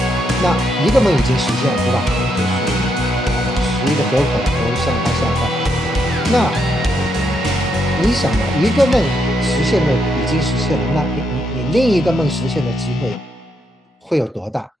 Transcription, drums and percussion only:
0.00 open hi-hat soft
0.29 snare loud
0.29 open hi-hat medium
0.59 open hi-hat soft
0.88 kick medium
0.88 open hi-hat medium
1.18 kick medium
1.18 open hi-hat medium
1.48 snare loud
1.48 open hi-hat medium
1.78 open hi-hat medium
2.07 kick loud
2.07 open hi-hat medium
2.37 open hi-hat medium
2.67 snare loud
2.67 open hi-hat medium
2.97 open hi-hat medium
3.27 kick medium
3.27 open hi-hat medium
3.57 kick medium
3.57 open hi-hat soft
3.87 snare loud
3.87 open hi-hat medium
4.17 open hi-hat soft
4.46 kick loud
4.46 open hi-hat medium
4.76 open hi-hat soft
5.06 snare loud
5.06 open hi-hat medium
5.36 open hi-hat soft
5.65 kick medium
5.65 open hi-hat medium
5.95 kick medium
5.95 open hi-hat soft
6.25 snare loud
6.25 open hi-hat medium
6.55 open hi-hat medium
6.84 kick loud
6.84 open hi-hat medium
7.14 open hi-hat soft
7.45 snare medium
7.45 open hi-hat medium
7.74 open hi-hat soft
8.04 kick medium
8.04 open hi-hat medium
8.33 kick medium
8.33 open hi-hat soft
8.64 snare medium
8.78 snare medium
8.93 kick medium
8.93 crash medium

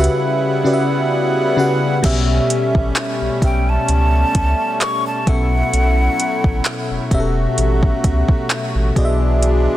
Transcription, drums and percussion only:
0.04 closed hi-hat soft
2.04 kick loud
2.04 closed hi-hat medium
2.04 crash medium
2.50 closed hi-hat medium
2.75 kick medium
2.96 clap loud
2.96 closed hi-hat medium
3.42 kick medium
3.42 closed hi-hat medium
3.88 closed hi-hat medium
4.35 kick medium
4.35 closed hi-hat medium
4.81 clap loud
4.81 closed hi-hat medium
5.27 kick loud
5.27 closed hi-hat medium
5.73 closed hi-hat medium
6.20 closed hi-hat medium
6.44 kick medium
6.65 clap loud
6.65 closed hi-hat medium
7.11 kick medium
7.11 closed hi-hat medium
7.58 closed hi-hat medium
7.83 kick medium
8.04 kick medium
8.04 closed hi-hat medium
8.28 kick medium
8.50 clap loud
8.50 closed hi-hat medium
8.96 kick medium
8.96 closed hi-hat medium
9.43 closed hi-hat medium

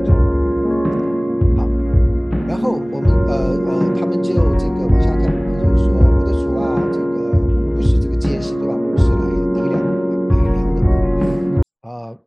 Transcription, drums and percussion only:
0.09 kick loud
0.09 closed hi-hat medium
0.09 shaker medium
0.30 shaker medium
0.46 shaker medium
0.85 snare loud
0.85 closed hi-hat medium
0.85 shaker medium
1.06 shaker soft
1.22 shaker soft
1.41 kick loud
1.57 closed hi-hat medium
1.57 shaker medium
1.79 shaker soft
1.94 kick medium
1.94 shaker soft
2.31 snare loud
2.31 closed hi-hat medium
2.31 shaker medium
2.54 shaker soft
2.68 shaker soft
2.90 shaker soft
3.05 kick loud
3.05 closed hi-hat medium
3.05 shaker medium
3.26 shaker medium
3.42 shaker medium
3.63 shaker soft
3.80 snare loud
3.80 closed hi-hat medium
3.80 shaker medium
4.02 shaker soft
4.17 shaker soft
4.37 kick loud
4.37 shaker soft
4.53 closed hi-hat medium
4.53 shaker medium
4.74 shaker soft
4.89 kick medium
4.89 shaker soft
5.11 shaker medium
5.26 snare loud
5.26 closed hi-hat medium
5.26 shaker medium
5.49 shaker soft
5.64 kick medium
5.64 shaker soft
5.86 shaker soft
6.01 kick loud
6.01 closed hi-hat medium
6.01 shaker medium
6.22 shaker medium
6.38 shaker medium
6.77 snare loud
6.77 closed hi-hat medium
6.77 shaker medium
6.98 shaker medium
7.13 shaker soft
7.33 kick loud
7.49 closed hi-hat medium
7.49 shaker medium
7.70 shaker soft
7.86 kick medium
7.86 shaker soft
8.23 snare loud
8.23 closed hi-hat medium
8.23 shaker medium
8.45 shaker soft
8.60 shaker soft
8.82 shaker soft
8.98 kick loud
8.98 closed hi-hat medium
8.98 shaker medium
9.19 shaker medium
9.35 shaker medium
9.73 snare loud
9.73 closed hi-hat medium
9.73 shaker medium
9.95 shaker medium
10.10 shaker soft
10.30 kick loud
10.47 closed hi-hat medium
10.47 shaker medium
10.68 shaker soft
10.82 kick medium
10.82 shaker soft
11.20 snare loud
11.20 closed hi-hat medium
11.20 shaker medium
11.42 shaker soft
11.56 kick medium
11.56 shaker soft

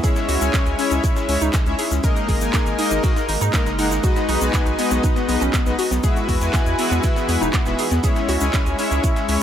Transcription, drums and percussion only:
0.04 kick loud
0.04 closed hi-hat medium
0.04 shaker medium
0.16 snare medium
0.16 closed hi-hat soft
0.16 shaker soft
0.29 open hi-hat loud
0.29 shaker medium
0.41 closed hi-hat soft
0.41 shaker medium
0.53 kick loud
0.53 snare loud
0.53 clap loud
0.53 closed hi-hat medium
0.53 shaker medium
0.66 closed hi-hat soft
0.66 shaker soft
0.79 open hi-hat loud
0.79 shaker medium
0.91 closed hi-hat soft
0.91 shaker medium
1.04 kick loud
1.04 closed hi-hat medium
1.04 shaker medium
1.16 snare medium
1.16 closed hi-hat soft
1.16 shaker soft
1.29 open hi-hat loud
1.29 shaker medium
1.41 closed hi-hat soft
1.41 shaker medium
1.53 kick loud
1.53 snare loud
1.53 clap loud
1.53 closed hi-hat medium
1.53 shaker medium
1.66 closed hi-hat soft
1.66 shaker soft
1.79 open hi-hat loud
1.79 shaker medium
1.91 snare soft
1.91 shaker medium
2.04 kick loud
2.04 closed hi-hat medium
2.04 shaker medium
2.16 closed hi-hat soft
2.16 shaker soft
2.29 kick medium
2.29 open hi-hat loud
2.29 shaker medium
2.41 closed hi-hat soft
2.41 shaker medium
2.53 kick loud
2.53 snare loud
2.53 clap loud
2.53 closed hi-hat medium
2.53 shaker medium
2.66 closed hi-hat soft
2.66 shaker soft
2.79 open hi-hat loud
2.79 shaker medium
2.91 shaker medium
3.03 kick loud
3.03 closed hi-hat medium
3.03 open hi-hat medium
3.03 shaker medium
3.16 snare medium
3.16 closed hi-hat soft
3.16 shaker soft
3.29 open hi-hat loud
3.29 shaker medium
3.41 closed hi-hat soft
3.41 shaker medium
3.53 kick loud
3.53 snare loud
3.53 clap loud
3.53 closed hi-hat medium
3.53 shaker medium
3.66 snare medium
3.66 closed hi-hat soft
3.66 shaker soft
3.79 open hi-hat loud
3.79 shaker medium
3.91 snare medium
3.91 closed hi-hat soft
3.91 shaker medium
4.04 kick loud
4.04 closed hi-hat medium
4.04 shaker medium
4.16 snare medium
4.16 closed hi-hat soft
4.16 shaker soft
4.29 open hi-hat loud
4.29 shaker medium
4.41 shaker medium
4.53 kick loud
4.53 snare loud
4.53 clap loud
4.53 closed hi-hat medium
4.53 shaker medium
4.66 closed hi-hat soft
4.66 shaker soft
4.79 open hi-hat loud
4.79 shaker medium
4.91 shaker medium
5.04 kick loud
5.04 closed hi-hat medium
5.04 shaker medium
5.16 snare medium
5.16 closed hi-hat soft
5.16 shaker soft
5.29 open hi-hat loud
5.29 shaker medium
5.41 shaker medium
5.53 kick loud
5.53 snare loud
5.53 clap loud
5.53 closed hi-hat medium
5.53 shaker medium
5.66 closed hi-hat soft
5.66 shaker soft
5.79 open hi-hat loud
5.79 shaker medium
5.91 snare soft
5.91 closed hi-hat soft
5.91 shaker medium
6.03 kick loud
6.03 closed hi-hat medium
6.03 shaker medium
6.16 closed hi-hat soft
6.16 shaker soft
6.29 kick medium
6.29 open hi-hat loud
6.29 shaker medium
6.41 closed hi-hat soft
6.41 shaker medium
6.53 kick loud
6.53 snare loud
6.53 clap loud
6.53 closed hi-hat medium
6.53 shaker medium
6.66 closed hi-hat soft
6.66 shaker soft
6.79 open hi-hat loud
6.79 shaker medium
6.91 closed hi-hat soft
6.91 shaker medium
7.03 kick loud
7.03 closed hi-hat medium
7.03 open hi-hat medium
7.03 shaker medium
7.16 snare medium
7.16 closed hi-hat soft
7.16 shaker soft
7.29 open hi-hat loud
7.29 shaker medium
7.42 shaker medium
7.53 kick loud
7.53 snare loud
7.53 clap loud
7.53 closed hi-hat medium
7.53 shaker medium
7.66 snare medium
7.66 closed hi-hat soft
7.66 shaker soft
7.79 open hi-hat loud
7.79 shaker medium
7.91 snare medium
7.91 closed hi-hat soft
7.91 shaker medium
8.04 kick loud
8.04 closed hi-hat medium
8.04 shaker medium
8.16 snare medium
8.16 closed hi-hat soft
8.16 shaker soft
8.29 open hi-hat loud
8.29 shaker medium
8.41 closed hi-hat soft
8.41 shaker medium
8.53 kick loud
8.53 snare loud
8.53 clap loud
8.53 closed hi-hat medium
8.53 shaker medium
8.66 closed hi-hat soft
8.66 shaker soft
8.79 open hi-hat loud
8.79 shaker medium
8.91 closed hi-hat soft
8.91 shaker medium
9.04 kick loud
9.04 closed hi-hat loud
9.04 shaker medium
9.16 snare medium
9.16 closed hi-hat soft
9.16 shaker soft
9.29 open hi-hat loud
9.29 shaker medium

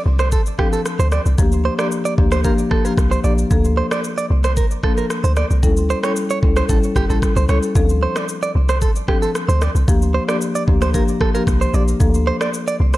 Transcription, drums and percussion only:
0.19 cross-stick medium
0.19 shaker soft
0.32 kick medium
0.32 shaker medium
0.46 shaker medium
0.59 kick medium
0.59 cross-stick medium
0.73 shaker soft
0.86 cross-stick medium
0.86 shaker medium
1.00 shaker medium
1.12 cross-stick medium
1.12 shaker soft
1.26 shaker soft
1.38 kick loud
1.38 shaker medium
1.52 shaker medium
1.79 cross-stick loud
1.79 shaker soft
1.92 shaker medium
2.05 shaker medium
2.18 kick medium
2.32 cross-stick medium
2.32 shaker soft
2.44 kick medium
2.44 shaker medium
2.58 shaker soft
2.71 kick medium
2.71 cross-stick medium
2.85 shaker soft
2.98 kick medium
2.98 cross-stick medium
2.98 shaker medium
3.12 shaker soft
3.24 shaker soft
3.38 shaker soft
3.51 kick loud
3.51 shaker medium
3.65 shaker medium
3.91 cross-stick loud
3.91 shaker soft
4.04 shaker medium
4.18 shaker medium
4.44 cross-stick medium
4.44 shaker soft
4.57 kick medium
4.57 shaker medium
4.71 shaker medium
4.83 kick medium
4.83 cross-stick medium
4.97 shaker soft
5.10 cross-stick medium
5.10 shaker medium
5.24 shaker medium
5.36 cross-stick medium
5.36 shaker soft
5.51 shaker soft
5.63 kick loud
5.63 shaker medium
5.77 shaker medium
5.90 shaker soft
6.03 cross-stick loud
6.03 shaker soft
6.16 shaker medium
6.30 shaker medium
6.43 kick medium
6.56 cross-stick medium
6.56 shaker soft
6.69 kick medium
6.69 shaker medium
6.83 shaker soft
6.96 kick medium
6.96 cross-stick medium
6.96 shaker soft
7.10 shaker soft
7.22 kick medium
7.22 cross-stick medium
7.22 shaker medium
7.37 shaker medium
7.49 cross-stick medium
7.49 shaker soft
7.63 shaker soft
7.76 kick loud
7.76 shaker medium
7.89 shaker medium
8.16 cross-stick loud
8.16 shaker soft
8.29 shaker medium
8.43 shaker medium
8.69 cross-stick medium
8.69 shaker medium
8.82 kick medium
8.82 shaker medium
8.96 shaker soft
9.08 kick medium
9.08 cross-stick medium
9.22 shaker soft
9.35 cross-stick medium
9.35 shaker medium
9.49 shaker medium
9.62 cross-stick medium
9.62 shaker soft
9.76 shaker soft
9.88 kick loud
9.88 shaker medium
10.02 shaker medium
10.29 cross-stick loud
10.29 shaker soft
10.41 shaker medium
10.55 shaker medium
10.68 kick medium
10.82 cross-stick medium
10.82 shaker soft
10.94 kick medium
10.94 shaker medium
11.08 shaker soft
11.21 kick medium
11.21 cross-stick medium
11.35 shaker soft
11.47 kick medium
11.47 cross-stick medium
11.47 shaker medium
11.62 shaker medium
11.74 shaker soft
11.88 shaker soft
12.00 kick loud
12.00 shaker medium
12.14 shaker medium
12.41 cross-stick loud
12.41 shaker soft
12.54 shaker medium
12.68 shaker medium
12.94 cross-stick medium
12.94 shaker soft

